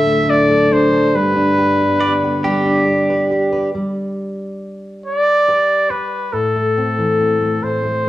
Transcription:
Already playing: D2 A2 D3 F#3 A4 E5
0.06 A3
0.28 D4 D5
0.51 A4
0.71 D4 C5
0.93 A4
1.14 G2 D3 G3 B3 G4 B4
1.36 D4
1.58 G4
1.81 G4
2.01 G4 D5
2.24 G4
2.44 G3 G4
2.65 D4
2.88 G4
3.10 B4
3.31 G4
3.53 B4
3.75 G3
5.06 D5
5.48 G4 B4
5.90 B4
6.33 A2 A4
6.55 A3
6.78 C4
6.99 E3
7.21 C4
7.42 A3
7.63 A2 C5
7.85 A3

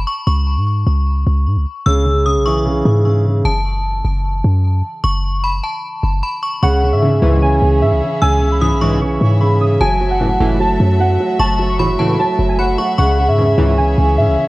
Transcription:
0.07 C#6
0.27 C#2 C#6
0.57 G#2
0.87 C#2
1.27 C#2
1.46 G#2
1.56 C#2
1.86 C#2 C#3 E6
2.05 C#3
2.25 C#3 D#6
2.36 B1
2.46 E3 C#6
2.65 C#3
2.85 G#2 C#3
3.05 C#3
3.25 C#3
3.45 F#1 A5
4.05 F#1
4.44 F#2
5.04 F#1 C#6
5.44 B5
5.63 A5
6.03 F#1
6.23 B5
6.43 C#6
6.63 C#2 C#3 C#4 G#4 E5 F#5 C#6
6.83 C#3
6.93 G#2 E5
7.02 G#1 E2 C#3
7.22 C#2 G#2 E3
7.42 C#3 G#5
7.62 C#2 C#3
7.81 G#2 C#3 E5
7.92 C#2
8.02 C#3
8.21 C#2 C#3 G#5 E6
8.41 C#3
8.52 B5
8.61 C#2 G#2 C#3 E3 D#6
8.72 B1
8.81 C#2 G#2 E3 C#6
9.01 C#3 C#6
9.21 G#2 C#3
9.41 C#3 B5
9.61 C#3 D#6
9.81 F#1 F#3 A3 F#4 G#5 A5
10.01 F#3
10.11 F#5
10.20 C#2 A2 E3 F#3
10.40 F#1 C#2 A2 E3 A3
10.60 F#3 A5
10.80 F#2 F#3
11.00 F#3 F#5
11.20 F#3
11.39 F#1 F#3 A5 C#6
11.59 F#3
11.70 C#6
11.79 C#2 A2 E3 F#3 B5
11.99 C#2 A2 E3 A3 A5
12.19 F#3 A5
12.39 F#1 F#3
12.49 G#5
12.59 F#3 F#5 B5
12.78 F#3 C#6
12.98 C#2 C#3 C#4 G#4 F#5 C#6
13.18 C#3
13.28 G#2 E5
13.38 G#1 E2 C#3
13.58 C#2 G#2 E3
13.78 C#3 G#5
13.98 C#2 C#3
14.17 G#2 C#3 E5
14.28 C#2
14.38 C#3

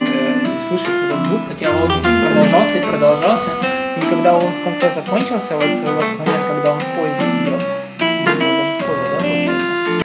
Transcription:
Already playing: A1 B3 C4 D4 G4
0.05 hi-hat pedal, ride
0.45 E1 E4, ride
0.85 F4, cross-stick, hi-hat pedal, ride
1.10 F3 C4 D4 E4, ride
1.24 D2, ride
1.63 A1 F4, hi-hat pedal, ride
1.90 G4
2.03 G1 F4, ride
2.30 F3 G#3 B3 G4
2.43 D4, cross-stick, hi-hat pedal, ride
2.69 ride
2.81 C2 A3, ride
3.09 B3
3.22 hi-hat pedal, ride
3.35 D2
3.49 C#2
3.61 G1 C4, ride
4.01 A3 B3 D4 E4, cross-stick, hi-hat pedal, ride
4.26 C2, ride
4.36 C#4
4.40 D2 D4, ride
4.80 C4, hi-hat pedal, ride
4.93 C2
5.06 F#1 B3, ride
5.19 G1, ride
5.60 G3 B3 D4 F4, cross-stick, hi-hat pedal, ride
5.72 D2
5.86 B1 B3, ride
5.99 C2 A3, ride
6.26 B3, snare, ride
6.39 D2, hi-hat pedal
6.65 muted upright bass stroke, ride
6.79 E2 C4, ride
7.18 F2 A3 B3 D4 E4, hi-hat pedal, ride
7.45 C#4, ride
7.59 C2, ride
7.99 A#1 E4, hi-hat pedal, ride
8.24 C4 C#4 E4 F4 A#4, snare, ride
8.40 G1 E4, ride
8.79 E1 C#4, hi-hat pedal, ride
9.05 ride
9.19 F1 F3 A3 D4 G4, ride
9.48 F4
9.59 A1, hi-hat pedal, ride
9.85 F3 A3 D4 A4, ride

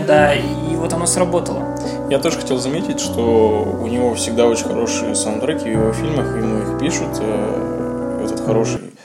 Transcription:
0.18 B1
0.41 D4
0.66 F#4
0.90 B3
1.14 D4
1.38 C#4
1.61 D4
1.84 B3
2.07 D4
2.31 B3
2.55 C#4
2.79 D4
3.04 F#2
3.27 D4
3.50 F#4
3.73 B3
3.96 D4
4.19 C#4
4.42 D4
4.65 B3
4.87 D4
5.09 B3
5.31 C#4
5.53 D4
5.74 B1
5.97 E4
6.19 G4
6.43 B3
6.66 E4
6.89 D4
7.12 E4
7.34 B3
7.57 E4
7.79 B3
8.01 C#4
8.23 E4
8.46 B2
8.69 E4

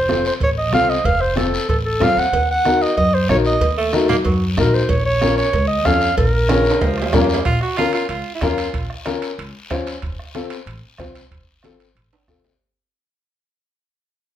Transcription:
Already playing: F1 C5
0.09 C4 F4 A4, bombo rim, high conga, short guiro
0.25 C5, short guiro
0.40 A1 C#5, bombo low, cowbell, high conga, long guiro
0.58 D#5
0.72 C2 C4 F4 A4 F5, bombo rim, high conga, short guiro
0.90 D#5, short guiro
1.04 F1 F5, bombo low, cowbell, high conga, long guiro
1.21 C5
1.36 C4 F4 A4, bombo rim, high conga, short guiro
1.54 short guiro
1.69 A1 A4, bombo low, cowbell, high conga, long guiro
1.85 A4
2.00 F2 C4 F4 A4 F5, bombo rim, high conga, low conga, low timbale, short guiro
2.17 D#2 F#5, short guiro
2.33 D#2, bombo low, cowbell, high conga, long guiro
2.51 F#5
2.65 D#4 F#4 A#4, bombo rim, high conga, short guiro
2.81 D#5, short guiro
2.97 F#2 D#5, bombo low, cowbell, high conga, long guiro
3.15 C5
3.29 A#1 D#4 F#4 A#4 C#5, bombo rim, high conga, short guiro
3.45 D#5, short guiro
3.61 D#2, bombo low, cowbell, high conga, long guiro
3.78 A3
3.92 D#4 F#4 A#4, bombo rim, high conga, short guiro
4.08 A#3, low conga, short guiro
4.24 F#2 F#3, bombo low, cowbell, high conga, long guiro
4.57 A#1 D#4 F#4 A#4, bombo low, bombo rim, high conga, low conga, short guiro
4.74 C5, short guiro
4.89 A#1 C#5, bombo low, cowbell, high conga, long guiro
5.06 C#5
5.21 C#4 F4 A#4, bombo rim, high conga, short guiro
5.38 C#5, short guiro
5.53 C#2, bombo low, cowbell, high conga, long guiro
5.68 D#5
5.85 F2 C#4 F4 A4 F5, bombo low, bombo rim, high conga, low timbale, short guiro
6.01 short guiro
6.17 A#1 A#4, bombo low, cowbell, high conga, long guiro
6.49 C#3 C#4 F4 A#4, bombo rim, high conga, high timbale, short guiro
6.65 short guiro
6.71 high timbale
6.81 C#2 F3, bombo low, cowbell, high conga, low timbale, long guiro
6.98 bombo rim
7.02 low timbale
7.13 F2 A#3 C#4 F4 A#4, bombo low, bombo rim, high conga, low conga, low timbale, short guiro
7.24 low timbale
7.29 short guiro
7.34 low timbale
7.45 A#1 F4, bombo low, high conga, high timbale, long guiro
7.61 F#4, bombo rim
7.77 C#4 F4 A#4, bombo rim, high conga, high timbale, short guiro
7.93 F4, high timbale, short guiro
8.09 C#2 F4, high conga, high timbale, long guiro
8.35 F4
8.41 F2 C#4 F4 A#4, bombo low, bombo rim, high conga, high timbale, low timbale, short guiro
8.58 high timbale, short guiro
8.73 A#1, bombo low, high conga, high timbale, long guiro
8.90 bombo rim
9.06 C#4 F4 A#4, bombo rim, high conga, high timbale, short guiro
9.22 high timbale, short guiro
9.38 C#2, high conga, high timbale, long guiro
9.70 F2 C#4 F4 C5, bombo low, bombo rim, high conga, high timbale, low timbale, short guiro
9.87 high timbale, short guiro
10.02 F1, bombo low, high conga, high timbale, long guiro
10.19 bombo rim
10.35 C4 F4 A4, bombo rim, high conga, high timbale, short guiro
10.50 high timbale, short guiro
10.66 A1, high conga, high timbale, long guiro
10.98 C2 C4 F4 C5, bombo low, bombo rim, high conga, high timbale, low timbale, short guiro
11.15 high timbale, short guiro
11.31 F1, bombo low, high conga, high timbale, long guiro
11.63 C4 F4 A4, bombo rim, high conga, high timbale, short guiro
11.80 high timbale, short guiro
11.95 A1, high conga, high timbale, long guiro
12.13 high timbale
12.28 C2 C4 F4 A4, bombo low, bombo rim, high conga, short guiro
12.44 low timbale, short guiro

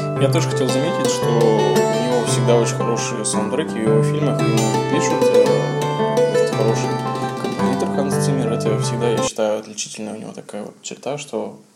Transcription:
Already playing: G2 D3 G4 B4
0.00 E5
0.16 C3
0.34 D4
0.51 A4
0.69 C4 C5
0.87 G4
1.05 B4
1.22 D3 F#4
1.41 A4
1.57 D4 F#4
1.75 A3 A4
1.93 G4
2.10 F#4 B4
2.27 C3 E4
2.45 D4
2.63 A4
2.80 C4
2.98 G4
3.33 G2 B4
3.69 G4
3.86 D3
4.22 E5
4.39 C3 E4
4.57 D4 G4
4.74 A4
4.93 C4
5.10 G4 B4
5.21 B4
5.34 B4
5.46 D3 F#4 A4
5.82 D4 C5
5.99 A3
6.17 B4
6.34 A4 B4
6.52 C3 G4
6.60 G4
6.68 D4 G4
6.76 G4
6.84 G4
6.88 G4 A4
6.99 G4
7.05 C4 G4
7.15 G4
7.22 G4
7.29 G4
7.37 G4
7.44 G4
7.52 G4
7.59 G2 G4 B4
7.66 G4
7.73 G4
7.94 G4
8.12 D3
8.47 E5
8.66 C3
8.83 D4
9.01 A4
9.17 C4 C5

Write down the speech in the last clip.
Я тоже хотел заметить, что у него всегда очень хорошие саундтреки в его фильмах, ему их пишут. Э, Этот хороший композитор Ханс Циммер, это всегда, я считаю, отличительная у него такая вот черта, что